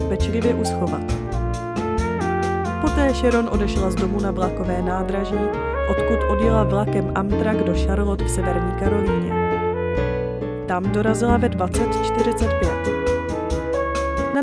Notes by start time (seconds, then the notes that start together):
Already playing: D#2 C3 C4
0.00 D#4 A4
0.20 F2 F3, kick, closed hi-hat
0.42 C4 D#4 A4, cross-stick, closed hi-hat
0.64 G5, closed hi-hat
0.86 A3 D4 F4, closed hi-hat
1.08 A#1 A#2, kick, cross-stick, closed hi-hat
1.27 G4
1.32 A#1 F4, closed hi-hat
1.54 closed hi-hat
1.76 F2 A3 D4 F4 A4, cross-stick, closed hi-hat
1.97 F2 F3 A#4, kick, closed hi-hat
2.20 A3 D4 F4 G4, closed hi-hat
2.43 cross-stick, closed hi-hat
2.65 A3 B3 F4, closed hi-hat
2.87 C#2 C#3, kick, closed hi-hat
3.09 C#2, closed hi-hat
3.31 cross-stick, closed hi-hat
3.53 A1 A3 B3 F4, kick, closed hi-hat
3.75 A1 C#3, kick, closed hi-hat
3.97 A3 B3 F4, cross-stick, closed hi-hat
4.19 closed hi-hat
4.41 A#3 D#4 G#4, closed hi-hat
4.64 F#1 F#3
4.81 G#4
4.86 F#4 G#4
5.02 C#5
5.18 D#5
5.31 C#2 A#3 D#4 G#4
5.53 C#2 C#3 A#4
5.75 C#5
5.97 C#2 A#3 D#4 G#4
6.19 C5
6.42 C2 C3 A#3 D#4 G4
6.87 A#3 D#4 G4
7.08 D#2
7.30 F2 F3 C#4 D#4 A4
7.52 C#4 D#4 A4
7.73 C#2
8.19 A#1 A#3 D4 F4 A4
8.43 G4
8.84 F2 D4 F4 A4
9.06 F2 F3 A#4
9.30 A4
9.51 F2 D4 F4 A4
9.74 B4
9.95 B1 B3 D4 A4 C#5
10.41 D4 A4 C#5
10.62 F#2
10.84 A#1 A#2 G#3 D4 G4
11.06 G#3 D4 G4
11.27 F2 G#3 D4 G4
11.74 A1 A3 C#4 G#4 B4, kick, cross-stick, closed hi-hat
11.78 A4
11.96 closed hi-hat
12.18 C#4 G#4 B4, closed hi-hat
12.40 E2, kick, cross-stick, closed hi-hat
12.45 C#5
12.62 E2 E3 B4, kick, closed hi-hat
12.84 C#4 G#4 B4, closed hi-hat
13.06 E2, cross-stick, closed hi-hat
13.29 E3 B3 D#4, kick, closed hi-hat
13.33 A4
13.50 C#2 C#3 B4, kick, closed hi-hat
13.73 C#5, closed hi-hat
13.95 cross-stick, closed hi-hat
14.17 E2 E3 A#3 C#4, kick, closed hi-hat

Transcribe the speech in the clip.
pečlivě uschovat. Poté Sharon odešla z domu na vlakové nádraží, odkud odjela vlakem Amtrak do Charlotte v severní Karolíně. Tam dorazila ve 20.45. Na